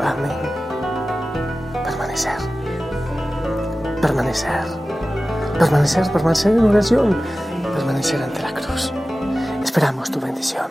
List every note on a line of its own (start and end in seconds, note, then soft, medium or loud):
0.00 0.25 A1 medium
0.00 1.39 A2 medium
0.00 1.33 E3 medium
0.00 0.70 A3 medium
0.00 0.69 E4 medium
0.00 0.29 C5 medium
0.00 1.02 D5 medium
0.00 0.81 E5 medium
0.00 0.62 F#5 medium
0.17 0.43 B4 medium
0.30 0.78 E2 medium
0.30 1.54 C4 medium
0.30 1.54 C5 medium
0.44 1.48 B4 medium
0.56 1.88 A4 medium
0.70 1.08 A3 medium
0.70 1.14 G4 medium
0.81 1.35 A1 medium
0.81 1.08 F#4 medium
0.96 1.21 E4 medium
1.08 3.08 A3 medium
1.08 1.93 F#4 medium
1.22 2.13 E4 medium
1.34 2.35 E1 medium
1.34 3.49 E3 medium
1.48 2.71 B4 medium
1.74 3.12 B3 medium
1.87 2.39 G4 medium
2.13 2.79 E4 medium
2.27 2.66 A4 medium
2.39 2.87 B1 medium
2.39 3.81 G4 medium
2.66 3.98 A4 medium
2.80 3.18 E4 medium
2.91 3.44 E1 medium
2.91 4.03 B4 medium
3.06 3.97 C5 medium
3.18 3.31 E4 medium
3.32 4.88 E4 medium
3.44 4.45 A1 medium
3.44 5.58 A2 medium
3.58 4.62 E5 medium
3.84 5.53 E3 medium
3.97 5.16 C5 medium
4.23 4.89 A3 medium
4.37 5.48 D5 medium
4.48 4.97 E2 medium
4.48 5.74 C4 medium
4.64 5.02 E5 medium
4.89 5.28 A3 medium
5.01 5.55 A1 medium
5.01 6.06 E5 medium
5.16 6.13 F#5 medium
5.29 7.28 A3 medium
5.42 6.46 A4 medium
5.54 6.54 E1 medium
5.54 7.68 E3 medium
5.68 6.72 B4 medium
5.95 7.31 B3 medium
6.07 6.58 G4 medium
6.32 6.98 E4 medium
6.46 6.84 A4 medium
6.58 7.07 B1 medium
6.58 7.99 G4 medium
6.72 7.11 B4 medium
6.84 8.16 A4 medium
6.98 7.37 E4 medium
7.11 7.64 E2 medium
7.11 8.22 B4 medium
7.25 8.16 C5 medium
7.37 7.51 E4 medium
7.51 9.08 E4 medium
7.64 8.64 A1 medium
7.64 9.63 A2 medium
7.78 8.82 E5 medium
8.04 9.63 E3 medium
8.16 9.35 C5 medium
8.42 9.09 A3 medium
8.57 8.95 D5 medium
8.68 9.17 E2 medium
8.68 9.63 C4 medium
8.83 9.21 E5 medium
8.96 9.63 D5 medium
9.09 9.47 A3 medium
9.21 9.63 A1 medium
9.21 9.63 E5 medium
9.35 9.63 F#5 medium
9.48 9.63 A3 medium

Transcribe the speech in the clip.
Amén. Permanecer. Permanecer. Permanecer, permanecer en oración. Permanecer ante la cruz. Esperamos tu bendición.